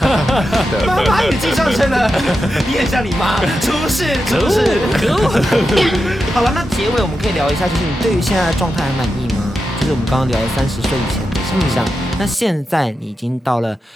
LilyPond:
<<
  \new Staff \with { instrumentName = "Distorted electric guitar" } { \clef bass \time 4/4 \key c \major \tempo 4 = 117 <c, g, c>8 <c, g,>8 <c, g, c>8 <c, g,>8 <c, g,>8 <c, g, c>8 <c, g,>8 <c, g,>8 | <c, g, c>8 <c, g,>8 <c, g, c>8 <c, g,>8 <f, c f>8 <f, c f>8 <f, c f>8 <f, c>8 | <c, g, c>8 <c, g,>8 <c, g, c>8 <c, g,>8 <c, g,>8 <c, g, c>8 <c, g,>8 <c, g,>8 | <c, g, c>8 <c, g,>8 <c, g, c>8 <c, g,>8 <f, c f>8 <f, c f>8 <e, b, e>8 <e, b,>8 |
<c, g, c>8 <c, g,>8 <c, g, c>8 <c, g,>8 <c, g,>8 <c, g, c>8 <c, g,>8 <c, g,>8 | <c, g, c>8 <c, g,>8 <c, g, c>8 <c, g,>8 <f, c f>8 <f, c f>8 <f, c f>8 <f, c>8 | }
  \new Staff \with { instrumentName = "Distorted electric guitar" } { \clef bass \time 4/4 \key c \major <c, g, c>8 <c, g,>8 <c, g, c>8 <c, g,>8 <c, g,>8 <c, g, c>8 <c, g,>8 <c, g,>8 | <c, g, c>8 <c, g,>8 <c, g, c>8 <c, g,>8 <f, c f>8 <f, c f>8 <f, c f>8 <f, c>8 | <c, g, c>8 <c, g,>8 <c, g, c>8 <c, g,>8 <c, g,>8 <c, g, c>8 <c, g,>8 <c, g,>8 | <c, g, c>8 <c, g,>8 <c, g, c>8 <c, g,>8 <f, c f>8 <f, c f>8 <e, b, e>8 <e, b,>8 |
<c, g, c>8 <c, g,>8 <c, g, c>8 <c, g,>8 <c, g,>8 <c, g, c>8 <c, g,>8 <c, g,>8 | <c, g, c>8 <c, g,>8 <c, g, c>8 <c, g,>8 <f, c f>8 <f, c f>8 <f, c f>8 <f, c>8 | }
  \new Staff \with { instrumentName = "Fingered electric bass" } { \clef bass \time 4/4 \key c \major c,,8 c,,8 c,,8 c,,8 c,,8 bes,,8 c,,8 c,,8 | c,,8 c,,8 c,,8 e,,8 f,,8 e,8 f,,8 b,,8 | c,,8 c,,8 c,,8 c,,8 c,,8 bes,,8 c,,8 c,,8 | c,,8 c,,8 c,,8 c,,8 f,,8 ees,,8 e,,8 b,,8 |
c,,8 c,,8 c,,8 c,,8 c,,8 bes,,8 c,,8 c,,8 | c,,8 c,,8 c,,8 c,,8 f,,8 e,8 f,,8 b,,8 | }
  \new DrumStaff \with { instrumentName = "Drums" } \drummode { \time 4/4 <hho bd>8 <hho bd>8 <hho bd sn>8 <hho bd>8 <hho bd>8 <hho bd>8 <hho bd sn>8 <hho bd>8 | <hho bd>8 <hho bd>8 <hho bd sn>8 <hho bd>8 <hho bd>8 <hho bd>8 <hho bd sn>8 <hho bd>8 | <hho bd>8 <hho bd>8 <hho bd sn>8 <hho bd>8 <hho bd>8 <hho bd>8 <hho bd sn>8 <hho bd>8 | <hho bd>8 <hho bd>8 <hho bd sn>8 <hho bd>8 <hho bd>8 <hho bd>8 <bd sn>8 sn16 tomfh16 |
<cymc hho bd>8 <hho bd>8 <hho bd sn>8 <hho bd>8 <hho bd>8 <hho bd>8 <hho bd sn>8 <hho bd>8 | <hho bd>8 <hho bd>8 <hho bd sn>8 <hho bd>8 <hho bd>8 <hho bd>8 <hho bd sn>8 <hho bd>8 | }
>>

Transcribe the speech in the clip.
”对，妈妈语气上升了，你很像你妈，出事出事。好了，那结尾我们可以聊一下，就是你对于现在的状态还满意吗？就是我们刚刚聊了三十岁以前的想象，嗯、那现在你已经到了